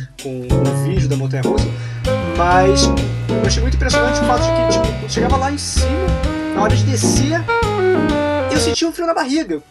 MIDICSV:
0, 0, Header, 1, 6, 480
1, 0, Start_track
1, 0, Key_signature, -5, "minor"
1, 0, Tempo, 464396
1, 1638, Time_signature, 4, 2, 24, 8
1, 9037, End_track
2, 0, Start_track
2, 0, Title_t, "Tenor saxophone"
2, 0, Program_c, 0, 66
2, 2142, Note_on_c, 0, 60, 71
2, 2611, Note_on_c, 0, 61, 72
2, 2626, Note_off_c, 0, 60, 0
2, 3084, Note_off_c, 0, 61, 0
2, 4064, Note_on_c, 0, 62, 79
2, 4538, Note_on_c, 0, 64, 87
2, 4553, Note_off_c, 0, 62, 0
2, 5009, Note_off_c, 0, 64, 0
2, 6003, Note_on_c, 0, 60, 64
2, 6465, Note_on_c, 0, 63, 74
2, 6481, Note_off_c, 0, 60, 0
2, 6933, Note_off_c, 0, 63, 0
2, 7734, Note_on_c, 0, 70, 87
2, 7894, Note_on_c, 0, 68, 82
2, 7910, Note_off_c, 0, 70, 0
2, 8053, Note_on_c, 0, 66, 83
2, 8068, Note_off_c, 0, 68, 0
2, 8216, Note_on_c, 0, 63, 73
2, 8231, Note_off_c, 0, 66, 0
2, 8382, Note_on_c, 0, 62, 80
2, 8397, Note_off_c, 0, 63, 0
2, 8682, Note_on_c, 0, 60, 76
2, 8698, Note_off_c, 0, 62, 0
2, 8864, Note_on_c, 0, 58, 70
2, 8879, Note_off_c, 0, 60, 0
2, 9037, Note_off_c, 0, 58, 0
2, 9037, End_track
3, 0, Start_track
3, 0, Title_t, "Upright piano"
3, 0, Program_c, 1, 0
3, 515, Note_on_c, 1, 53, 60
3, 515, Note_on_c, 1, 61, 54
3, 516, Note_on_c, 1, 63, 57
3, 517, Note_on_c, 1, 60, 55
3, 521, Note_on_c, 1, 69, 67
3, 660, Note_off_c, 1, 53, 0
3, 660, Note_off_c, 1, 61, 0
3, 660, Note_off_c, 1, 63, 0
3, 661, Note_off_c, 1, 60, 0
3, 663, Note_off_c, 1, 69, 0
3, 1483, Note_on_c, 1, 60, 56
3, 1488, Note_on_c, 1, 56, 60
3, 1491, Note_on_c, 1, 61, 59
3, 1493, Note_on_c, 1, 65, 60
3, 1497, Note_on_c, 1, 70, 70
3, 1624, Note_off_c, 1, 60, 0
3, 1626, Note_off_c, 1, 56, 0
3, 1628, Note_off_c, 1, 61, 0
3, 1629, Note_off_c, 1, 65, 0
3, 1631, Note_off_c, 1, 70, 0
3, 2910, Note_on_c, 1, 61, 56
3, 2911, Note_on_c, 1, 56, 60
3, 2914, Note_on_c, 1, 65, 58
3, 2916, Note_on_c, 1, 60, 55
3, 2918, Note_on_c, 1, 70, 69
3, 3057, Note_off_c, 1, 61, 0
3, 3058, Note_off_c, 1, 56, 0
3, 3060, Note_off_c, 1, 60, 0
3, 3060, Note_off_c, 1, 65, 0
3, 3062, Note_off_c, 1, 70, 0
3, 3399, Note_on_c, 1, 55, 62
3, 3400, Note_on_c, 1, 58, 53
3, 3401, Note_on_c, 1, 64, 62
3, 3405, Note_on_c, 1, 60, 61
3, 3409, Note_on_c, 1, 69, 68
3, 3542, Note_off_c, 1, 55, 0
3, 3542, Note_off_c, 1, 58, 0
3, 3543, Note_off_c, 1, 64, 0
3, 3545, Note_off_c, 1, 60, 0
3, 3547, Note_off_c, 1, 69, 0
3, 4841, Note_on_c, 1, 58, 64
3, 4843, Note_on_c, 1, 55, 65
3, 4846, Note_on_c, 1, 64, 63
3, 4847, Note_on_c, 1, 60, 58
3, 4849, Note_on_c, 1, 70, 72
3, 4984, Note_off_c, 1, 58, 0
3, 4985, Note_off_c, 1, 55, 0
3, 4986, Note_off_c, 1, 60, 0
3, 4986, Note_off_c, 1, 64, 0
3, 4988, Note_off_c, 1, 70, 0
3, 5335, Note_on_c, 1, 56, 53
3, 5339, Note_on_c, 1, 53, 62
3, 5342, Note_on_c, 1, 60, 57
3, 5342, Note_on_c, 1, 63, 53
3, 5345, Note_on_c, 1, 68, 68
3, 5471, Note_off_c, 1, 56, 0
3, 5473, Note_off_c, 1, 53, 0
3, 5474, Note_off_c, 1, 60, 0
3, 5474, Note_off_c, 1, 63, 0
3, 5476, Note_off_c, 1, 68, 0
3, 6782, Note_on_c, 1, 53, 59
3, 6783, Note_on_c, 1, 56, 57
3, 6784, Note_on_c, 1, 60, 55
3, 6793, Note_on_c, 1, 63, 57
3, 6797, Note_on_c, 1, 68, 70
3, 6915, Note_off_c, 1, 53, 0
3, 6915, Note_off_c, 1, 56, 0
3, 6916, Note_off_c, 1, 60, 0
3, 6920, Note_off_c, 1, 63, 0
3, 6922, Note_off_c, 1, 68, 0
3, 7257, Note_on_c, 1, 53, 57
3, 7261, Note_on_c, 1, 58, 53
3, 7265, Note_on_c, 1, 56, 54
3, 7266, Note_on_c, 1, 62, 52
3, 7270, Note_on_c, 1, 65, 64
3, 7393, Note_off_c, 1, 53, 0
3, 7395, Note_off_c, 1, 58, 0
3, 7397, Note_off_c, 1, 56, 0
3, 7397, Note_off_c, 1, 62, 0
3, 7399, Note_off_c, 1, 65, 0
3, 8210, Note_on_c, 1, 56, 54
3, 8211, Note_on_c, 1, 53, 61
3, 8211, Note_on_c, 1, 58, 55
3, 8212, Note_on_c, 1, 62, 60
3, 8216, Note_on_c, 1, 68, 74
3, 8350, Note_off_c, 1, 53, 0
3, 8350, Note_off_c, 1, 56, 0
3, 8350, Note_off_c, 1, 58, 0
3, 8351, Note_off_c, 1, 62, 0
3, 8353, Note_off_c, 1, 68, 0
3, 9037, End_track
4, 0, Start_track
4, 0, Title_t, "Upright bass"
4, 0, Program_c, 2, 32
4, 519, Note_on_c, 2, 48, 96
4, 677, Note_off_c, 2, 48, 0
4, 677, Note_on_c, 2, 49, 93
4, 990, Note_off_c, 2, 49, 0
4, 997, Note_on_c, 2, 48, 96
4, 1444, Note_off_c, 2, 48, 0
4, 1631, Note_on_c, 2, 46, 80
4, 2100, Note_off_c, 2, 46, 0
4, 2110, Note_on_c, 2, 44, 77
4, 2283, Note_off_c, 2, 44, 0
4, 2283, Note_on_c, 2, 41, 53
4, 2432, Note_off_c, 2, 41, 0
4, 2439, Note_on_c, 2, 37, 60
4, 2585, Note_off_c, 2, 37, 0
4, 2591, Note_on_c, 2, 37, 77
4, 3060, Note_off_c, 2, 37, 0
4, 3071, Note_on_c, 2, 34, 78
4, 3540, Note_off_c, 2, 34, 0
4, 3550, Note_on_c, 2, 36, 83
4, 4020, Note_off_c, 2, 36, 0
4, 4032, Note_on_c, 2, 33, 75
4, 4501, Note_off_c, 2, 33, 0
4, 4515, Note_on_c, 2, 34, 80
4, 4983, Note_off_c, 2, 34, 0
4, 4994, Note_on_c, 2, 36, 73
4, 5462, Note_off_c, 2, 36, 0
4, 5475, Note_on_c, 2, 41, 80
4, 5944, Note_off_c, 2, 41, 0
4, 5953, Note_on_c, 2, 39, 86
4, 6423, Note_off_c, 2, 39, 0
4, 6441, Note_on_c, 2, 41, 79
4, 6907, Note_off_c, 2, 41, 0
4, 6916, Note_on_c, 2, 44, 82
4, 7384, Note_off_c, 2, 44, 0
4, 7394, Note_on_c, 2, 46, 80
4, 7697, Note_off_c, 2, 46, 0
4, 7875, Note_on_c, 2, 44, 78
4, 8345, Note_off_c, 2, 44, 0
4, 8359, Note_on_c, 2, 42, 80
4, 8827, Note_off_c, 2, 42, 0
4, 8836, Note_on_c, 2, 41, 76
4, 9037, Note_off_c, 2, 41, 0
4, 9037, End_track
5, 0, Start_track
5, 0, Title_t, "Muted upright bass strokes"
5, 7719, Note_on_c, 9, 29, 37
5, 7823, Note_off_c, 9, 29, 0
5, 9037, End_track
6, 0, Start_track
6, 0, Title_t, "Drums"
6, 193, Note_on_c, 9, 42, 49
6, 296, Note_off_c, 9, 42, 0
6, 513, Note_on_c, 9, 42, 44
6, 616, Note_off_c, 9, 42, 0
6, 671, Note_on_c, 9, 42, 43
6, 775, Note_off_c, 9, 42, 0
6, 1151, Note_on_c, 9, 42, 55
6, 1254, Note_off_c, 9, 42, 0
6, 1478, Note_on_c, 9, 42, 47
6, 1581, Note_off_c, 9, 42, 0
6, 1632, Note_on_c, 9, 36, 23
6, 1633, Note_on_c, 9, 51, 61
6, 1735, Note_off_c, 9, 36, 0
6, 1736, Note_off_c, 9, 51, 0
6, 2113, Note_on_c, 9, 36, 22
6, 2114, Note_on_c, 9, 44, 48
6, 2114, Note_on_c, 9, 51, 62
6, 2216, Note_off_c, 9, 36, 0
6, 2217, Note_off_c, 9, 44, 0
6, 2217, Note_off_c, 9, 51, 0
6, 2431, Note_on_c, 9, 51, 43
6, 2534, Note_off_c, 9, 51, 0
6, 2593, Note_on_c, 9, 36, 19
6, 2595, Note_on_c, 9, 51, 50
6, 2696, Note_off_c, 9, 36, 0
6, 2698, Note_off_c, 9, 51, 0
6, 3070, Note_on_c, 9, 44, 61
6, 3070, Note_on_c, 9, 51, 65
6, 3073, Note_on_c, 9, 36, 18
6, 3174, Note_off_c, 9, 44, 0
6, 3174, Note_off_c, 9, 51, 0
6, 3176, Note_off_c, 9, 36, 0
6, 3399, Note_on_c, 9, 51, 47
6, 3502, Note_off_c, 9, 51, 0
6, 3555, Note_on_c, 9, 36, 20
6, 3557, Note_on_c, 9, 51, 50
6, 3658, Note_off_c, 9, 36, 0
6, 3661, Note_off_c, 9, 51, 0
6, 4035, Note_on_c, 9, 36, 21
6, 4039, Note_on_c, 9, 44, 53
6, 4039, Note_on_c, 9, 51, 65
6, 4139, Note_off_c, 9, 36, 0
6, 4142, Note_off_c, 9, 44, 0
6, 4142, Note_off_c, 9, 51, 0
6, 4195, Note_on_c, 9, 38, 26
6, 4298, Note_off_c, 9, 38, 0
6, 4356, Note_on_c, 9, 38, 42
6, 4460, Note_off_c, 9, 38, 0
6, 4515, Note_on_c, 9, 36, 18
6, 4519, Note_on_c, 9, 51, 55
6, 4618, Note_off_c, 9, 36, 0
6, 4622, Note_off_c, 9, 51, 0
6, 4996, Note_on_c, 9, 36, 21
6, 5000, Note_on_c, 9, 44, 59
6, 5000, Note_on_c, 9, 51, 61
6, 5100, Note_off_c, 9, 36, 0
6, 5104, Note_off_c, 9, 44, 0
6, 5104, Note_off_c, 9, 51, 0
6, 5320, Note_on_c, 9, 51, 43
6, 5423, Note_off_c, 9, 51, 0
6, 5475, Note_on_c, 9, 51, 55
6, 5476, Note_on_c, 9, 36, 19
6, 5578, Note_off_c, 9, 51, 0
6, 5580, Note_off_c, 9, 36, 0
6, 5959, Note_on_c, 9, 36, 17
6, 5963, Note_on_c, 9, 44, 47
6, 5963, Note_on_c, 9, 51, 62
6, 6062, Note_off_c, 9, 36, 0
6, 6067, Note_off_c, 9, 44, 0
6, 6067, Note_off_c, 9, 51, 0
6, 6281, Note_on_c, 9, 36, 51
6, 6286, Note_on_c, 9, 51, 46
6, 6384, Note_off_c, 9, 36, 0
6, 6389, Note_off_c, 9, 51, 0
6, 6440, Note_on_c, 9, 36, 25
6, 6443, Note_on_c, 9, 51, 63
6, 6543, Note_off_c, 9, 36, 0
6, 6547, Note_off_c, 9, 51, 0
6, 6920, Note_on_c, 9, 36, 18
6, 6923, Note_on_c, 9, 44, 55
6, 6923, Note_on_c, 9, 51, 61
6, 7024, Note_off_c, 9, 36, 0
6, 7026, Note_off_c, 9, 44, 0
6, 7026, Note_off_c, 9, 51, 0
6, 7245, Note_on_c, 9, 51, 43
6, 7349, Note_off_c, 9, 51, 0
6, 7399, Note_on_c, 9, 36, 22
6, 7401, Note_on_c, 9, 51, 57
6, 7502, Note_off_c, 9, 36, 0
6, 7504, Note_off_c, 9, 51, 0
6, 7879, Note_on_c, 9, 36, 20
6, 7881, Note_on_c, 9, 44, 49
6, 7881, Note_on_c, 9, 51, 62
6, 7982, Note_off_c, 9, 36, 0
6, 7985, Note_off_c, 9, 44, 0
6, 7985, Note_off_c, 9, 51, 0
6, 8359, Note_on_c, 9, 36, 16
6, 8363, Note_on_c, 9, 51, 60
6, 8462, Note_off_c, 9, 36, 0
6, 8466, Note_off_c, 9, 51, 0
6, 8840, Note_on_c, 9, 36, 27
6, 8842, Note_on_c, 9, 44, 56
6, 8842, Note_on_c, 9, 51, 60
6, 8943, Note_off_c, 9, 36, 0
6, 8946, Note_off_c, 9, 44, 0
6, 8946, Note_off_c, 9, 51, 0
6, 9037, End_track
0, 0, End_of_file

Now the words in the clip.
com, com o vídeo da montanha russa. Mas eu achei muito impressionante o fato de que, tipo, quando chegava lá em cima, na hora de descer, eu sentia um frio na barriga.